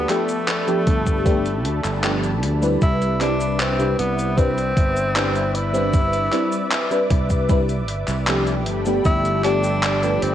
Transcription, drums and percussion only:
0.09 clap, closed hi-hat
0.29 closed hi-hat, cabasa
0.48 clap, closed hi-hat, cabasa
0.68 closed hi-hat, cabasa
0.87 kick, closed hi-hat
1.07 kick, closed hi-hat, cabasa
1.26 kick, closed hi-hat, cabasa
1.46 closed hi-hat, cabasa
1.65 closed hi-hat
1.85 clap, closed hi-hat, cabasa
2.04 clap, closed hi-hat, cabasa
2.23 closed hi-hat, cabasa
2.43 closed hi-hat
2.63 closed hi-hat, cabasa
2.82 kick, closed hi-hat, cabasa
3.02 closed hi-hat, cabasa
3.21 clap, closed hi-hat
3.41 closed hi-hat, cabasa
3.60 clap, closed hi-hat, cabasa
3.80 closed hi-hat, cabasa
3.99 closed hi-hat
4.19 closed hi-hat, cabasa
4.38 kick, closed hi-hat, cabasa
4.58 closed hi-hat, cabasa
4.77 kick, closed hi-hat
4.97 closed hi-hat, cabasa
5.16 clap, closed hi-hat, cabasa
5.35 closed hi-hat, cabasa
5.55 closed hi-hat
5.75 closed hi-hat, cabasa
5.94 kick, closed hi-hat, cabasa
6.13 closed hi-hat, cabasa
6.33 clap, closed hi-hat
6.52 closed hi-hat, cabasa
6.72 clap, closed hi-hat, cabasa
6.91 closed hi-hat, cabasa
7.10 kick, closed hi-hat
7.30 kick, closed hi-hat, cabasa
7.49 kick, closed hi-hat, cabasa
7.69 closed hi-hat, cabasa
7.88 closed hi-hat
8.08 clap, closed hi-hat, cabasa
8.28 clap, closed hi-hat, cabasa
8.47 closed hi-hat, cabasa
8.66 closed hi-hat
8.86 closed hi-hat, cabasa
9.05 kick, closed hi-hat, cabasa
9.25 closed hi-hat, cabasa
9.44 clap, closed hi-hat
9.64 closed hi-hat, cabasa
9.83 clap, closed hi-hat, cabasa
10.03 closed hi-hat, cabasa
10.22 closed hi-hat

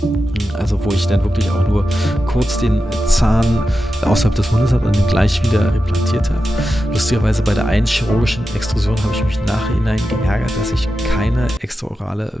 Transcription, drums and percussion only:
0.15 kick
0.40 open hi-hat
0.65 kick
0.90 open hi-hat
1.16 kick
1.41 open hi-hat
1.66 kick
1.91 open hi-hat
2.16 kick
2.42 open hi-hat
2.67 kick
2.92 open hi-hat
3.17 kick
3.42 open hi-hat
3.68 kick
3.93 open hi-hat
4.18 kick
4.43 open hi-hat
4.69 kick
4.94 open hi-hat
5.19 kick
5.44 open hi-hat
5.69 kick
5.95 open hi-hat
6.20 kick
6.45 open hi-hat
6.70 kick
6.95 open hi-hat
7.21 kick
7.46 open hi-hat
7.71 kick
7.96 open hi-hat
8.21 kick
8.47 open hi-hat
8.72 kick
8.97 open hi-hat
9.22 kick
9.48 open hi-hat
9.73 kick
9.98 open hi-hat
10.23 kick
10.48 open hi-hat
10.74 kick
10.99 open hi-hat
11.24 kick
11.49 open hi-hat

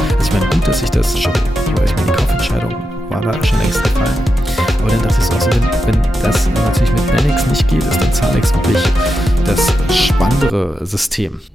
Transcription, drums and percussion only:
0.10 kick, closed hi-hat
0.20 closed hi-hat
0.31 open hi-hat
0.41 closed hi-hat
0.52 kick, snare, closed hi-hat
0.62 closed hi-hat
0.72 open hi-hat
0.83 closed hi-hat
0.93 kick, closed hi-hat
1.04 closed hi-hat
1.14 open hi-hat
1.25 closed hi-hat
1.35 kick, snare, closed hi-hat
1.45 closed hi-hat
1.56 open hi-hat
1.66 closed hi-hat
1.77 kick, closed hi-hat
1.87 closed hi-hat
1.97 open hi-hat
2.08 closed hi-hat
2.18 kick, snare, closed hi-hat
2.29 closed hi-hat
2.39 open hi-hat
2.50 closed hi-hat
3.43 kick, closed hi-hat, crash
3.54 closed hi-hat
3.64 open hi-hat
3.75 closed hi-hat
3.85 kick, snare, closed hi-hat
3.95 closed hi-hat
4.06 open hi-hat
4.16 closed hi-hat
4.27 kick, closed hi-hat
4.37 closed hi-hat
4.47 open hi-hat
4.58 snare, closed hi-hat
4.68 kick, snare, closed hi-hat
4.79 closed hi-hat
4.89 open hi-hat
5.00 closed hi-hat
5.10 kick, closed hi-hat
5.20 closed hi-hat
5.31 open hi-hat
5.41 closed hi-hat
5.52 kick, snare, closed hi-hat
5.62 closed hi-hat
5.72 open hi-hat
5.83 closed hi-hat
5.93 kick, closed hi-hat
6.04 closed hi-hat
6.14 open hi-hat
6.25 closed hi-hat
6.35 kick, snare, closed hi-hat
6.45 closed hi-hat
6.56 open hi-hat
6.66 closed hi-hat
6.77 kick, closed hi-hat
6.87 closed hi-hat
6.97 open hi-hat
7.08 closed hi-hat
7.18 kick, snare, closed hi-hat
7.29 closed hi-hat
7.39 open hi-hat
7.50 closed hi-hat
7.60 kick, closed hi-hat
7.70 closed hi-hat
7.81 open hi-hat
7.91 snare, closed hi-hat
8.02 kick, snare, closed hi-hat
8.12 closed hi-hat
8.22 open hi-hat
8.33 closed hi-hat
8.43 kick, closed hi-hat
8.54 closed hi-hat
8.64 open hi-hat
8.74 closed hi-hat
8.85 kick, snare, closed hi-hat
8.95 closed hi-hat
9.06 open hi-hat
9.16 closed hi-hat
9.27 kick, closed hi-hat
9.37 closed hi-hat
9.47 open hi-hat
9.58 closed hi-hat
9.68 kick, snare, closed hi-hat
9.79 closed hi-hat
9.89 open hi-hat
10.00 closed hi-hat
10.10 kick, closed hi-hat, ride
10.20 closed hi-hat
10.31 open hi-hat, ride
10.41 closed hi-hat

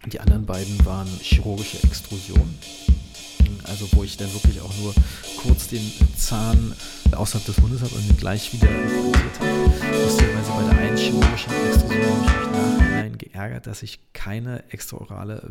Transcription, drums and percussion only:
0.27 kick
0.53 open hi-hat
0.80 kick
1.06 open hi-hat
1.32 kick
1.57 open hi-hat
1.84 kick
2.10 open hi-hat
2.36 kick
2.62 open hi-hat
2.89 kick
3.14 open hi-hat
3.40 kick
3.66 open hi-hat
3.93 kick
4.19 open hi-hat
4.45 kick
4.71 open hi-hat
4.97 kick
5.23 open hi-hat
5.49 kick
5.75 open hi-hat
6.01 kick
6.27 open hi-hat
6.53 kick
6.80 open hi-hat
7.06 kick
7.33 open hi-hat
7.58 kick
7.85 open hi-hat
8.10 kick
8.36 open hi-hat
8.63 kick
8.88 open hi-hat
9.15 kick, clap
9.41 open hi-hat
9.67 kick
9.93 open hi-hat
10.19 kick, clap
10.45 open hi-hat
10.72 kick
10.98 open hi-hat
11.23 kick, clap
11.49 open hi-hat
11.76 kick
12.02 open hi-hat
12.27 kick, clap
12.54 open hi-hat
12.79 kick

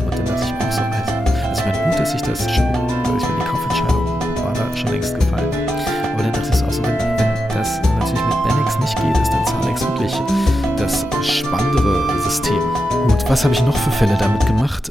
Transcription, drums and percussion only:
0.12 pandeiro, tamborim, maracas
0.26 pandeiro, maracas
0.42 pandeiro, tamborim, maracas, surdo
0.61 pandeiro, tamborim, maracas, surdo
0.78 pandeiro, tamborim, maracas
0.92 pandeiro
1.08 pandeiro, tamborim, maracas, surdo
1.26 pandeiro, tamborim, maracas, surdo
1.44 pandeiro, maracas
1.58 pandeiro, tamborim, maracas
1.74 pandeiro, maracas, surdo
1.92 pandeiro, maracas, surdo
2.09 pandeiro, maracas
2.23 pandeiro, tamborim, maracas, surdo
2.39 pandeiro, maracas, surdo
2.57 pandeiro, maracas, surdo
2.74 pandeiro, tamborim, maracas
2.89 pandeiro, maracas
3.05 pandeiro, tamborim, maracas, surdo
3.23 pandeiro, tamborim, maracas, surdo
3.41 pandeiro, tamborim, maracas
3.55 pandeiro
3.70 pandeiro, tamborim, maracas, surdo
3.89 pandeiro, tamborim, maracas, surdo
4.07 pandeiro, maracas
4.21 pandeiro, tamborim, maracas
4.36 pandeiro, maracas, surdo
4.55 pandeiro, maracas, surdo
4.72 pandeiro, maracas
4.87 pandeiro, tamborim, maracas
5.02 pandeiro, maracas, surdo
5.20 pandeiro, maracas, surdo
5.38 pandeiro, tamborim, maracas
5.52 pandeiro, maracas
5.68 pandeiro, tamborim, maracas, surdo
5.87 pandeiro, tamborim, maracas, surdo
6.04 pandeiro, tamborim, maracas
6.18 pandeiro
6.34 pandeiro, tamborim, maracas, surdo
6.52 pandeiro, tamborim, maracas, surdo
6.70 pandeiro, maracas
6.84 pandeiro, tamborim
7.00 pandeiro, maracas, surdo
7.18 pandeiro, maracas, surdo
7.36 pandeiro, maracas
7.50 pandeiro, tamborim, maracas
7.65 pandeiro, maracas, surdo
7.84 pandeiro, maracas, surdo
8.01 pandeiro, tamborim, maracas
8.16 pandeiro, maracas
8.31 pandeiro, tamborim, maracas, surdo
8.50 pandeiro, tamborim, maracas, surdo
8.67 pandeiro, tamborim, maracas
8.81 pandeiro
8.97 pandeiro, tamborim, maracas, surdo
9.15 pandeiro, tamborim, maracas, surdo
9.32 pandeiro, maracas
9.47 pandeiro, tamborim, maracas
9.62 pandeiro, maracas, surdo
9.81 pandeiro, maracas, surdo
9.98 pandeiro, maracas
10.13 pandeiro, tamborim, maracas
10.28 pandeiro, maracas, surdo
10.46 pandeiro, maracas, surdo
10.64 pandeiro, tamborim, maracas
10.78 pandeiro, maracas
10.93 pandeiro, tamborim, maracas, surdo
11.12 pandeiro, tamborim, maracas, surdo
11.29 pandeiro, tamborim, maracas
11.44 pandeiro, maracas
11.59 pandeiro, tamborim, maracas, surdo
11.77 pandeiro, tamborim, maracas, surdo
11.94 pandeiro, maracas
12.09 pandeiro, tamborim
12.24 pandeiro, maracas, surdo
12.43 pandeiro, maracas, surdo
12.61 pandeiro, maracas
12.75 pandeiro, tamborim, maracas, surdo
12.91 pandeiro, maracas, surdo
13.09 pandeiro, maracas, surdo
13.26 pandeiro, tamborim, maracas
13.41 pandeiro
13.57 pandeiro, tamborim, maracas, surdo
13.75 pandeiro, tamborim, maracas, surdo
13.92 pandeiro, tamborim, maracas
14.07 pandeiro
14.22 pandeiro, tamborim, maracas, surdo
14.41 pandeiro, tamborim, maracas, surdo
14.58 pandeiro, maracas

